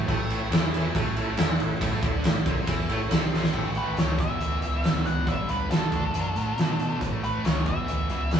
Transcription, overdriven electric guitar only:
0.07 0.50 A2 loud
0.07 0.51 A3 loud
0.51 0.94 E3 loud
0.51 0.94 E4 loud
0.95 1.37 A2 medium
0.95 1.37 A3 loud
1.38 1.59 E3 medium
1.38 1.59 E4 loud
1.59 1.76 A2 medium
1.81 2.02 A2 medium
1.81 2.02 A3 loud
2.03 2.24 D3 medium
2.03 2.24 D4 loud
2.25 2.42 A2 medium
2.46 2.67 C3 loud
2.46 2.67 C4 loud
2.68 2.89 E3 medium
2.68 2.89 E4 loud
2.89 3.10 A2 medium
2.89 3.10 A3 loud
3.10 3.53 C3 medium
3.10 3.54 C4 loud
3.54 3.75 A2 medium
3.54 3.75 E3 loud
3.54 3.76 A3 medium
3.76 3.96 A2 medium
3.76 3.96 E3 medium
3.76 3.97 A3 medium
3.97 4.17 A2 medium
3.97 4.18 E3 medium
3.97 4.18 A3 loud
4.19 4.40 E2 medium
4.19 4.40 B2 medium
4.19 4.40 E3 medium
4.41 4.61 E2 medium
4.41 4.62 B2 medium
4.41 4.62 E3 medium
4.62 4.83 E2 medium
4.62 4.83 B2 medium
4.62 4.84 E3 medium
4.84 5.04 E2 medium
4.84 5.05 B2 medium
4.84 5.05 E3 medium
5.05 5.26 E2 medium
5.05 5.26 B2 medium
5.05 5.26 E3 medium
5.26 5.48 G2 medium
5.26 5.48 D3 medium
5.26 5.49 G3 medium
5.49 5.68 G2 medium
5.49 5.69 D3 medium
5.49 5.69 G3 medium
5.69 5.90 G2 medium
5.69 5.90 D3 medium
5.69 5.91 G3 loud
5.91 6.13 D3 medium
5.91 6.13 A3 medium
5.91 6.14 D4 loud
6.14 6.35 D3 medium
6.14 6.36 A3 medium
6.14 6.36 D4 medium
6.36 6.56 D3 medium
6.36 6.57 A3 medium
6.36 6.57 D4 medium
6.57 6.78 D3 medium
6.57 6.78 A3 medium
6.57 6.79 D4 medium
6.79 7.00 D3 medium
6.79 7.00 A3 medium
6.79 7.00 D4 medium
7.02 7.22 A2 medium
7.02 7.22 E3 medium
7.02 7.23 A3 loud
7.23 7.43 A2 medium
7.23 7.44 E3 medium
7.23 7.45 A3 medium
7.44 7.65 A2 medium
7.44 7.65 E3 loud
7.44 7.66 A3 loud
7.66 7.87 E2 medium
7.66 7.87 B2 loud
7.66 7.88 E3 loud
7.88 8.09 E2 medium
7.88 8.09 B2 medium
7.88 8.10 E3 medium
8.10 8.30 E2 medium
8.10 8.31 B2 medium
8.10 8.31 E3 loud
8.31 8.40 E2 medium
8.31 8.40 B2 medium
8.31 8.40 E3 medium

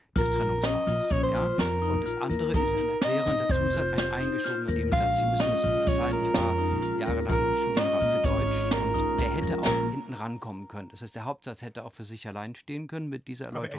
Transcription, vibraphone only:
0.16 0.49 F4 medium
0.63 0.80 C#4 medium
0.87 1.04 F4 medium
1.10 1.28 C#4 medium
1.35 1.68 F4 medium
1.82 1.99 D#4 medium
2.06 2.23 F4 medium
2.30 2.47 A#4 medium
2.54 2.88 D#4 medium
3.02 3.19 C4 medium
3.26 3.43 D#4 medium
3.49 3.66 C4 medium
3.73 4.07 F4 medium
4.20 4.37 D#4 medium
4.44 4.61 F4 medium
4.68 4.85 A#4 medium
4.92 5.25 F4 medium
5.40 5.56 C#4 medium
5.64 5.80 F4 medium
5.87 6.04 C#4 medium
6.11 6.44 F4 medium
6.58 6.75 D#4 medium
6.82 6.99 F4 medium
7.06 7.22 A#4 medium
7.29 7.62 F4 medium
7.76 7.93 C#4 medium
8.00 8.17 F4 medium
8.24 8.40 C#4 medium
8.47 8.81 F4 medium
8.94 9.11 D#4 medium
9.18 9.35 F4 medium
9.42 9.58 A#4 medium
9.65 9.87 A#3 medium

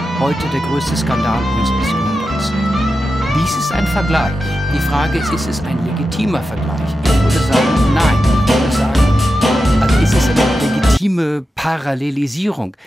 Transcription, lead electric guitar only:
0.00 0.38 B4 medium
0.39 0.84 B4 medium
1.11 1.34 D5 medium
1.34 1.79 C5 medium
1.80 2.27 D5 medium
2.28 2.73 E5 medium
2.75 3.22 E5 medium
3.22 3.68 D5 medium
3.71 4.19 F5 loud
4.19 4.26 G5 loud
4.41 5.33 G5 loud
7.09 7.55 E5 loud
7.55 8.00 D5 medium
8.01 8.45 D5 medium
8.75 8.81 E5 medium
8.98 9.41 D5 medium
9.44 9.87 E5 medium
9.91 10.37 G5 medium
10.38 10.83 G5 medium
10.83 10.97 E5 medium

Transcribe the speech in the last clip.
heute der größte Skandal unseres Jahrhunderts. Dies ist ein Vergleich. Die Frage ist, ist es ein legitimer Vergleich? Ich würde sagen, nein. Ich würde sagen, also ist es eine legitime Parallelisierung.